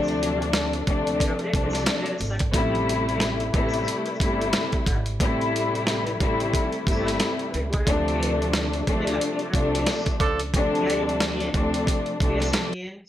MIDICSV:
0, 0, Header, 1, 5, 480
1, 0, Start_track
1, 0, Key_signature, -1, "minor"
1, 0, Tempo, 666667
1, 1827, Time_signature, 4, 2, 24, 8
1, 9175, End_track
2, 0, Start_track
2, 0, Title_t, "Horn section"
2, 0, Program_c, 0, 61
2, 7338, Note_on_c, 0, 53, 97
2, 7338, Note_on_c, 0, 62, 89
2, 7339, Note_on_c, 0, 69, 109
2, 7494, Note_off_c, 0, 53, 0
2, 7494, Note_off_c, 0, 62, 0
2, 7494, Note_off_c, 0, 69, 0
2, 9175, End_track
3, 0, Start_track
3, 0, Title_t, "String section"
3, 0, Program_c, 1, 48
3, 0, Note_on_c, 1, 48, 112
3, 0, Note_on_c, 1, 53, 103
3, 0, Note_on_c, 1, 57, 98
3, 0, Note_on_c, 1, 62, 125
3, 580, Note_off_c, 1, 48, 0
3, 582, Note_off_c, 1, 53, 0
3, 584, Note_off_c, 1, 57, 0
3, 587, Note_off_c, 1, 62, 0
3, 617, Note_on_c, 1, 48, 97
3, 621, Note_on_c, 1, 53, 89
3, 626, Note_on_c, 1, 57, 89
3, 630, Note_on_c, 1, 62, 110
3, 1071, Note_off_c, 1, 48, 0
3, 1073, Note_off_c, 1, 53, 0
3, 1075, Note_off_c, 1, 57, 0
3, 1077, Note_off_c, 1, 62, 0
3, 1101, Note_on_c, 1, 48, 93
3, 1105, Note_on_c, 1, 53, 95
3, 1109, Note_on_c, 1, 57, 88
3, 1113, Note_on_c, 1, 62, 107
3, 1669, Note_off_c, 1, 48, 0
3, 1671, Note_off_c, 1, 53, 0
3, 1673, Note_off_c, 1, 57, 0
3, 1675, Note_off_c, 1, 62, 0
3, 1812, Note_on_c, 1, 48, 109
3, 1816, Note_on_c, 1, 55, 96
3, 1821, Note_on_c, 1, 57, 97
3, 1826, Note_on_c, 1, 64, 122
3, 2493, Note_off_c, 1, 48, 0
3, 2495, Note_off_c, 1, 55, 0
3, 2497, Note_off_c, 1, 57, 0
3, 2499, Note_off_c, 1, 64, 0
3, 2542, Note_on_c, 1, 48, 97
3, 2546, Note_on_c, 1, 55, 89
3, 2551, Note_on_c, 1, 57, 95
3, 2555, Note_on_c, 1, 64, 109
3, 2993, Note_off_c, 1, 48, 0
3, 2995, Note_off_c, 1, 55, 0
3, 2997, Note_off_c, 1, 57, 0
3, 2999, Note_off_c, 1, 64, 0
3, 3024, Note_on_c, 1, 48, 108
3, 3028, Note_on_c, 1, 55, 92
3, 3033, Note_on_c, 1, 57, 93
3, 3037, Note_on_c, 1, 64, 105
3, 3591, Note_off_c, 1, 48, 0
3, 3593, Note_off_c, 1, 55, 0
3, 3595, Note_off_c, 1, 57, 0
3, 3597, Note_off_c, 1, 64, 0
3, 3741, Note_on_c, 1, 48, 101
3, 3745, Note_on_c, 1, 55, 96
3, 3749, Note_on_c, 1, 57, 92
3, 3754, Note_on_c, 1, 64, 118
3, 4417, Note_off_c, 1, 48, 0
3, 4419, Note_off_c, 1, 55, 0
3, 4421, Note_off_c, 1, 57, 0
3, 4424, Note_off_c, 1, 64, 0
3, 4461, Note_on_c, 1, 48, 106
3, 4465, Note_on_c, 1, 55, 88
3, 4470, Note_on_c, 1, 57, 88
3, 4474, Note_on_c, 1, 64, 112
3, 4912, Note_off_c, 1, 48, 0
3, 4915, Note_off_c, 1, 55, 0
3, 4917, Note_off_c, 1, 57, 0
3, 4919, Note_off_c, 1, 64, 0
3, 4940, Note_on_c, 1, 48, 105
3, 4944, Note_on_c, 1, 55, 88
3, 4949, Note_on_c, 1, 57, 102
3, 4953, Note_on_c, 1, 64, 106
3, 5509, Note_off_c, 1, 48, 0
3, 5511, Note_off_c, 1, 55, 0
3, 5513, Note_off_c, 1, 57, 0
3, 5515, Note_off_c, 1, 64, 0
3, 5651, Note_on_c, 1, 48, 112
3, 5655, Note_on_c, 1, 53, 97
3, 5659, Note_on_c, 1, 57, 98
3, 5664, Note_on_c, 1, 62, 117
3, 6332, Note_off_c, 1, 48, 0
3, 6334, Note_off_c, 1, 53, 0
3, 6336, Note_off_c, 1, 57, 0
3, 6338, Note_off_c, 1, 62, 0
3, 6379, Note_on_c, 1, 48, 88
3, 6383, Note_on_c, 1, 53, 95
3, 6387, Note_on_c, 1, 57, 100
3, 6392, Note_on_c, 1, 62, 109
3, 6831, Note_off_c, 1, 48, 0
3, 6834, Note_off_c, 1, 53, 0
3, 6835, Note_off_c, 1, 57, 0
3, 6838, Note_off_c, 1, 62, 0
3, 6849, Note_on_c, 1, 48, 97
3, 6853, Note_on_c, 1, 53, 92
3, 6857, Note_on_c, 1, 57, 99
3, 6862, Note_on_c, 1, 62, 113
3, 7423, Note_off_c, 1, 48, 0
3, 7425, Note_off_c, 1, 53, 0
3, 7427, Note_off_c, 1, 57, 0
3, 7430, Note_off_c, 1, 62, 0
3, 7589, Note_on_c, 1, 48, 110
3, 7593, Note_on_c, 1, 53, 99
3, 7597, Note_on_c, 1, 57, 100
3, 7601, Note_on_c, 1, 62, 127
3, 8261, Note_off_c, 1, 48, 0
3, 8263, Note_off_c, 1, 53, 0
3, 8265, Note_off_c, 1, 57, 0
3, 8267, Note_off_c, 1, 62, 0
3, 8299, Note_on_c, 1, 48, 99
3, 8303, Note_on_c, 1, 53, 91
3, 8307, Note_on_c, 1, 57, 89
3, 8311, Note_on_c, 1, 62, 109
3, 8751, Note_off_c, 1, 48, 0
3, 8753, Note_off_c, 1, 53, 0
3, 8756, Note_off_c, 1, 57, 0
3, 8758, Note_off_c, 1, 62, 0
3, 8782, Note_on_c, 1, 48, 95
3, 8787, Note_on_c, 1, 53, 96
3, 8791, Note_on_c, 1, 57, 91
3, 8796, Note_on_c, 1, 62, 105
3, 9175, Note_off_c, 1, 48, 0
3, 9175, Note_off_c, 1, 53, 0
3, 9175, Note_off_c, 1, 57, 0
3, 9175, Note_off_c, 1, 62, 0
3, 9175, End_track
4, 0, Start_track
4, 0, Title_t, "Upright bass"
4, 0, Program_c, 2, 32
4, 0, Note_on_c, 2, 38, 115
4, 597, Note_off_c, 2, 38, 0
4, 629, Note_on_c, 2, 38, 96
4, 840, Note_off_c, 2, 38, 0
4, 1106, Note_on_c, 2, 36, 99
4, 1318, Note_off_c, 2, 36, 0
4, 1587, Note_on_c, 2, 32, 95
4, 1799, Note_off_c, 2, 32, 0
4, 1826, Note_on_c, 2, 33, 108
4, 2518, Note_off_c, 2, 33, 0
4, 2549, Note_on_c, 2, 33, 103
4, 2760, Note_off_c, 2, 33, 0
4, 3026, Note_on_c, 2, 31, 90
4, 3238, Note_off_c, 2, 31, 0
4, 3503, Note_on_c, 2, 32, 96
4, 3717, Note_off_c, 2, 32, 0
4, 3745, Note_on_c, 2, 33, 109
4, 4437, Note_off_c, 2, 33, 0
4, 4468, Note_on_c, 2, 33, 97
4, 4680, Note_off_c, 2, 33, 0
4, 4945, Note_on_c, 2, 31, 94
4, 5158, Note_off_c, 2, 31, 0
4, 5426, Note_on_c, 2, 37, 83
4, 5638, Note_off_c, 2, 37, 0
4, 5666, Note_on_c, 2, 38, 114
4, 6357, Note_off_c, 2, 38, 0
4, 6389, Note_on_c, 2, 38, 95
4, 6600, Note_off_c, 2, 38, 0
4, 6866, Note_on_c, 2, 36, 94
4, 7079, Note_off_c, 2, 36, 0
4, 7345, Note_on_c, 2, 37, 91
4, 7558, Note_off_c, 2, 37, 0
4, 7587, Note_on_c, 2, 38, 109
4, 8278, Note_off_c, 2, 38, 0
4, 8310, Note_on_c, 2, 38, 97
4, 8521, Note_off_c, 2, 38, 0
4, 8787, Note_on_c, 2, 36, 97
4, 8999, Note_off_c, 2, 36, 0
4, 9175, End_track
5, 0, Start_track
5, 0, Title_t, "Drums"
5, 60, Note_on_c, 9, 42, 38
5, 132, Note_off_c, 9, 42, 0
5, 164, Note_on_c, 9, 42, 87
5, 236, Note_off_c, 9, 42, 0
5, 302, Note_on_c, 9, 42, 54
5, 374, Note_off_c, 9, 42, 0
5, 384, Note_on_c, 9, 38, 111
5, 394, Note_on_c, 9, 42, 87
5, 456, Note_off_c, 9, 38, 0
5, 466, Note_off_c, 9, 42, 0
5, 528, Note_on_c, 9, 42, 38
5, 600, Note_off_c, 9, 42, 0
5, 627, Note_on_c, 9, 42, 69
5, 628, Note_on_c, 9, 36, 95
5, 699, Note_off_c, 9, 42, 0
5, 700, Note_off_c, 9, 36, 0
5, 771, Note_on_c, 9, 42, 61
5, 843, Note_off_c, 9, 42, 0
5, 866, Note_on_c, 9, 36, 97
5, 872, Note_on_c, 9, 42, 96
5, 938, Note_off_c, 9, 36, 0
5, 944, Note_off_c, 9, 42, 0
5, 1001, Note_on_c, 9, 42, 36
5, 1073, Note_off_c, 9, 42, 0
5, 1105, Note_on_c, 9, 36, 100
5, 1114, Note_on_c, 9, 42, 74
5, 1177, Note_off_c, 9, 36, 0
5, 1186, Note_off_c, 9, 42, 0
5, 1248, Note_on_c, 9, 38, 36
5, 1259, Note_on_c, 9, 42, 61
5, 1320, Note_off_c, 9, 38, 0
5, 1331, Note_off_c, 9, 42, 0
5, 1341, Note_on_c, 9, 42, 98
5, 1343, Note_on_c, 9, 38, 114
5, 1413, Note_off_c, 9, 42, 0
5, 1415, Note_off_c, 9, 38, 0
5, 1482, Note_on_c, 9, 42, 39
5, 1554, Note_off_c, 9, 42, 0
5, 1589, Note_on_c, 9, 42, 68
5, 1661, Note_off_c, 9, 42, 0
5, 1724, Note_on_c, 9, 42, 61
5, 1731, Note_on_c, 9, 36, 101
5, 1796, Note_off_c, 9, 42, 0
5, 1803, Note_off_c, 9, 36, 0
5, 1826, Note_on_c, 9, 36, 119
5, 1829, Note_on_c, 9, 42, 102
5, 1898, Note_off_c, 9, 36, 0
5, 1901, Note_off_c, 9, 42, 0
5, 1979, Note_on_c, 9, 42, 38
5, 2051, Note_off_c, 9, 42, 0
5, 2084, Note_on_c, 9, 42, 88
5, 2156, Note_off_c, 9, 42, 0
5, 2223, Note_on_c, 9, 42, 57
5, 2295, Note_off_c, 9, 42, 0
5, 2305, Note_on_c, 9, 38, 113
5, 2315, Note_on_c, 9, 42, 88
5, 2377, Note_off_c, 9, 38, 0
5, 2387, Note_off_c, 9, 42, 0
5, 2449, Note_on_c, 9, 42, 37
5, 2521, Note_off_c, 9, 42, 0
5, 2547, Note_on_c, 9, 42, 66
5, 2548, Note_on_c, 9, 36, 97
5, 2619, Note_off_c, 9, 42, 0
5, 2620, Note_off_c, 9, 36, 0
5, 2690, Note_on_c, 9, 42, 62
5, 2762, Note_off_c, 9, 42, 0
5, 2793, Note_on_c, 9, 42, 97
5, 2865, Note_off_c, 9, 42, 0
5, 2921, Note_on_c, 9, 42, 38
5, 2993, Note_off_c, 9, 42, 0
5, 3025, Note_on_c, 9, 36, 100
5, 3034, Note_on_c, 9, 42, 72
5, 3097, Note_off_c, 9, 36, 0
5, 3106, Note_off_c, 9, 42, 0
5, 3179, Note_on_c, 9, 42, 61
5, 3251, Note_off_c, 9, 42, 0
5, 3261, Note_on_c, 9, 42, 100
5, 3263, Note_on_c, 9, 38, 116
5, 3333, Note_off_c, 9, 42, 0
5, 3335, Note_off_c, 9, 38, 0
5, 3401, Note_on_c, 9, 42, 37
5, 3405, Note_on_c, 9, 36, 88
5, 3473, Note_off_c, 9, 42, 0
5, 3477, Note_off_c, 9, 36, 0
5, 3503, Note_on_c, 9, 36, 99
5, 3508, Note_on_c, 9, 42, 66
5, 3575, Note_off_c, 9, 36, 0
5, 3580, Note_off_c, 9, 42, 0
5, 3642, Note_on_c, 9, 42, 59
5, 3714, Note_off_c, 9, 42, 0
5, 3745, Note_on_c, 9, 36, 116
5, 3748, Note_on_c, 9, 42, 99
5, 3817, Note_off_c, 9, 36, 0
5, 3820, Note_off_c, 9, 42, 0
5, 3898, Note_on_c, 9, 42, 39
5, 3970, Note_off_c, 9, 42, 0
5, 4002, Note_on_c, 9, 42, 87
5, 4074, Note_off_c, 9, 42, 0
5, 4142, Note_on_c, 9, 42, 58
5, 4214, Note_off_c, 9, 42, 0
5, 4225, Note_on_c, 9, 38, 117
5, 4235, Note_on_c, 9, 42, 84
5, 4297, Note_off_c, 9, 38, 0
5, 4307, Note_off_c, 9, 42, 0
5, 4368, Note_on_c, 9, 42, 36
5, 4440, Note_off_c, 9, 42, 0
5, 4467, Note_on_c, 9, 36, 90
5, 4467, Note_on_c, 9, 42, 64
5, 4539, Note_off_c, 9, 36, 0
5, 4539, Note_off_c, 9, 42, 0
5, 4610, Note_on_c, 9, 42, 61
5, 4682, Note_off_c, 9, 42, 0
5, 4706, Note_on_c, 9, 36, 99
5, 4713, Note_on_c, 9, 42, 96
5, 4778, Note_off_c, 9, 36, 0
5, 4785, Note_off_c, 9, 42, 0
5, 4842, Note_on_c, 9, 42, 35
5, 4914, Note_off_c, 9, 42, 0
5, 4945, Note_on_c, 9, 36, 101
5, 4954, Note_on_c, 9, 42, 72
5, 5017, Note_off_c, 9, 36, 0
5, 5026, Note_off_c, 9, 42, 0
5, 5089, Note_on_c, 9, 38, 38
5, 5100, Note_on_c, 9, 42, 63
5, 5161, Note_off_c, 9, 38, 0
5, 5172, Note_off_c, 9, 42, 0
5, 5181, Note_on_c, 9, 42, 96
5, 5184, Note_on_c, 9, 38, 119
5, 5253, Note_off_c, 9, 42, 0
5, 5256, Note_off_c, 9, 38, 0
5, 5323, Note_on_c, 9, 42, 37
5, 5395, Note_off_c, 9, 42, 0
5, 5429, Note_on_c, 9, 42, 67
5, 5501, Note_off_c, 9, 42, 0
5, 5563, Note_on_c, 9, 42, 58
5, 5570, Note_on_c, 9, 36, 104
5, 5635, Note_off_c, 9, 42, 0
5, 5642, Note_off_c, 9, 36, 0
5, 5665, Note_on_c, 9, 36, 117
5, 5669, Note_on_c, 9, 42, 100
5, 5737, Note_off_c, 9, 36, 0
5, 5741, Note_off_c, 9, 42, 0
5, 5818, Note_on_c, 9, 42, 38
5, 5890, Note_off_c, 9, 42, 0
5, 5923, Note_on_c, 9, 42, 89
5, 5995, Note_off_c, 9, 42, 0
5, 6062, Note_on_c, 9, 42, 57
5, 6134, Note_off_c, 9, 42, 0
5, 6145, Note_on_c, 9, 38, 111
5, 6155, Note_on_c, 9, 42, 86
5, 6217, Note_off_c, 9, 38, 0
5, 6227, Note_off_c, 9, 42, 0
5, 6289, Note_on_c, 9, 42, 37
5, 6361, Note_off_c, 9, 42, 0
5, 6389, Note_on_c, 9, 36, 93
5, 6389, Note_on_c, 9, 42, 66
5, 6461, Note_off_c, 9, 36, 0
5, 6461, Note_off_c, 9, 42, 0
5, 6532, Note_on_c, 9, 42, 62
5, 6604, Note_off_c, 9, 42, 0
5, 6634, Note_on_c, 9, 42, 94
5, 6706, Note_off_c, 9, 42, 0
5, 6761, Note_on_c, 9, 42, 36
5, 6833, Note_off_c, 9, 42, 0
5, 6866, Note_on_c, 9, 36, 98
5, 6874, Note_on_c, 9, 42, 75
5, 6938, Note_off_c, 9, 36, 0
5, 6946, Note_off_c, 9, 42, 0
5, 7020, Note_on_c, 9, 42, 61
5, 7092, Note_off_c, 9, 42, 0
5, 7103, Note_on_c, 9, 42, 98
5, 7105, Note_on_c, 9, 38, 119
5, 7175, Note_off_c, 9, 42, 0
5, 7177, Note_off_c, 9, 38, 0
5, 7243, Note_on_c, 9, 42, 37
5, 7246, Note_on_c, 9, 36, 90
5, 7315, Note_off_c, 9, 42, 0
5, 7318, Note_off_c, 9, 36, 0
5, 7344, Note_on_c, 9, 36, 102
5, 7349, Note_on_c, 9, 42, 65
5, 7416, Note_off_c, 9, 36, 0
5, 7421, Note_off_c, 9, 42, 0
5, 7484, Note_on_c, 9, 42, 58
5, 7556, Note_off_c, 9, 42, 0
5, 7587, Note_on_c, 9, 36, 122
5, 7591, Note_on_c, 9, 42, 100
5, 7659, Note_off_c, 9, 36, 0
5, 7663, Note_off_c, 9, 42, 0
5, 7741, Note_on_c, 9, 42, 38
5, 7813, Note_off_c, 9, 42, 0
5, 7846, Note_on_c, 9, 42, 85
5, 7918, Note_off_c, 9, 42, 0
5, 7985, Note_on_c, 9, 42, 57
5, 8057, Note_off_c, 9, 42, 0
5, 8067, Note_on_c, 9, 38, 112
5, 8077, Note_on_c, 9, 42, 89
5, 8139, Note_off_c, 9, 38, 0
5, 8149, Note_off_c, 9, 42, 0
5, 8211, Note_on_c, 9, 42, 36
5, 8283, Note_off_c, 9, 42, 0
5, 8310, Note_on_c, 9, 36, 94
5, 8310, Note_on_c, 9, 42, 68
5, 8382, Note_off_c, 9, 36, 0
5, 8382, Note_off_c, 9, 42, 0
5, 8453, Note_on_c, 9, 42, 61
5, 8525, Note_off_c, 9, 42, 0
5, 8548, Note_on_c, 9, 36, 100
5, 8555, Note_on_c, 9, 42, 92
5, 8620, Note_off_c, 9, 36, 0
5, 8627, Note_off_c, 9, 42, 0
5, 8683, Note_on_c, 9, 42, 36
5, 8755, Note_off_c, 9, 42, 0
5, 8787, Note_on_c, 9, 36, 100
5, 8796, Note_on_c, 9, 42, 75
5, 8859, Note_off_c, 9, 36, 0
5, 8868, Note_off_c, 9, 42, 0
5, 8930, Note_on_c, 9, 38, 37
5, 8941, Note_on_c, 9, 42, 62
5, 9002, Note_off_c, 9, 38, 0
5, 9013, Note_off_c, 9, 42, 0
5, 9024, Note_on_c, 9, 42, 97
5, 9026, Note_on_c, 9, 38, 119
5, 9096, Note_off_c, 9, 42, 0
5, 9098, Note_off_c, 9, 38, 0
5, 9175, End_track
0, 0, End_of_file